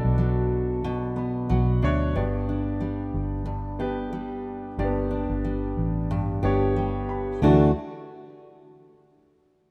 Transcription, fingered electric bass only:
0.05 1.46 B1 medium
1.50 1.80 B1 medium
1.83 2.13 D2 medium
2.15 3.10 G1 medium
3.14 4.75 G1 medium
4.78 5.26 G1 loud
5.29 5.74 G1 medium
5.77 6.39 A1 medium
6.43 7.38 G1 loud
7.42 7.73 D2 medium

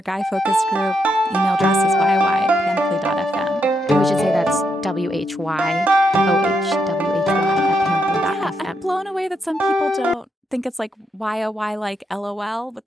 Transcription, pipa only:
0.45 0.73 A4 medium
0.75 1.02 G4 medium
1.05 1.31 A4 medium
1.35 1.61 G4 medium
1.64 1.98 G4 medium
1.98 2.17 F4 medium
2.21 2.47 G4 medium
2.49 2.75 F4 medium
2.77 3.04 D4 medium
3.05 3.32 D4 medium
3.33 3.60 D4 medium
3.63 3.89 C4 medium
3.91 4.24 D4 medium
4.24 4.43 C4 medium
4.47 4.73 D4 medium
5.59 5.85 F4 medium
5.87 6.13 G4 medium
6.15 6.41 G4 medium
6.44 6.70 F4 medium
6.72 6.98 D4 medium
7.00 7.26 D4 medium
7.28 7.34 G4 medium
7.35 7.41 G4 soft
7.43 7.48 G4 medium
7.49 7.56 G4 soft
7.58 7.64 G4 soft
7.73 7.79 G4 soft
7.80 7.85 G4 soft
7.86 7.93 G4 soft
7.95 8.01 G4 soft
8.02 8.07 G4 soft
8.08 8.14 G4 soft
8.16 8.22 G4 medium
8.23 8.30 G4 soft
9.60 10.01 G4 medium
10.04 10.13 F4 medium

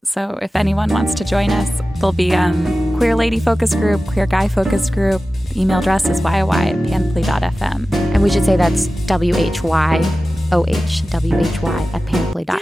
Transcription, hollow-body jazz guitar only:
0.90 1.10 D#3 soft
0.90 1.10 A#3 soft
0.90 1.11 D4 soft
0.90 1.10 G4 soft
1.47 1.59 D#3 soft
1.47 1.59 A#3 soft
1.47 1.59 D4 soft
1.47 1.59 G4 medium
2.30 2.64 E3 soft
2.30 2.64 G#3 soft
2.30 2.65 D#4 soft
2.30 2.65 F#4 soft
2.65 3.18 E3 soft
2.65 3.19 G#3 soft
2.65 3.19 D#4 soft
2.65 3.19 F#4 soft
3.71 3.91 D#3 soft
3.71 3.91 G3 soft
3.71 3.92 A#3 soft
3.71 3.92 D4 soft
4.65 4.76 G#3 soft
4.65 4.76 C4 soft
4.65 4.76 D4 medium
5.69 5.81 G#3 medium
5.69 5.81 C4 medium
5.69 5.81 D4 medium
6.04 6.16 D#3 soft
6.04 6.16 G3 soft
6.04 6.16 C#4 medium
6.04 6.16 F4 soft
6.52 7.05 D#3 soft
6.52 7.06 G3 soft
6.52 7.06 C#4 soft
6.52 7.06 F4 soft
7.92 8.26 D#3 soft
7.92 8.26 G3 soft
7.92 8.27 C#4 soft
7.92 8.27 F4 medium
8.29 8.81 D#3 soft
8.29 8.81 G3 medium
8.29 8.81 C#4 medium
8.29 8.82 F4 soft
9.34 9.53 G#3 soft
9.34 9.53 C4 soft
9.34 9.54 F#4 soft
9.34 9.54 A#4 soft
9.91 10.02 G#3 medium
9.91 10.02 C4 medium
9.91 10.03 F#4 medium
9.91 10.03 A#4 medium
11.31 11.42 D#3 medium
11.31 11.42 G3 medium
11.31 11.43 C#4 medium
11.31 11.43 F4 medium
11.66 11.77 G#3 soft
11.66 11.77 C4 soft
11.66 11.78 F#4 medium
11.66 11.78 A#4 medium
12.13 12.33 G#3 soft
12.13 12.33 C4 soft
12.13 12.33 F#4 medium
12.13 12.33 A#4 medium

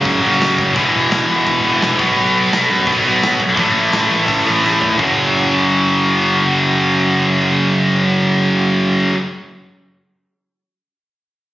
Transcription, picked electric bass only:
0.06 0.20 F#1 medium
0.25 0.39 F#1 medium
0.41 0.56 F#2 medium
0.58 0.73 F#1 medium
0.76 0.91 E1 loud
0.94 1.09 E1 medium
1.12 1.26 E1 medium
1.29 1.44 E1 medium
1.47 1.61 E1 medium
1.65 1.79 E1 medium
1.83 1.97 E1 medium
2.00 2.14 B1 medium
2.18 2.47 B1 loud
2.52 2.67 B1 medium
2.69 2.84 F#2 medium
2.87 3.02 B1 medium
3.06 3.20 B1 medium
3.22 3.37 B2 medium
3.40 3.55 B1 medium
3.57 3.73 A1 medium
3.74 3.90 A1 medium
3.92 4.08 A1 medium
4.10 4.26 A1 medium
4.28 4.43 A1 medium
4.46 4.61 A1 medium
4.63 4.78 A1 medium
4.81 4.97 G#1 medium
4.99 9.09 F#1 medium

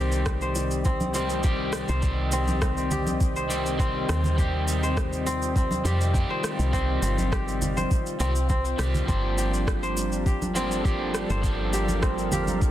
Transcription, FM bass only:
0.00 1.84 C2 loud
1.89 4.04 C2 medium
4.09 5.81 D#2 medium
5.85 6.25 F2 medium
6.59 6.98 C2 medium
7.02 7.86 G1 medium
8.20 8.74 C2 medium
8.79 9.03 C2 medium
9.08 11.25 G1 loud
11.30 12.71 G1 medium

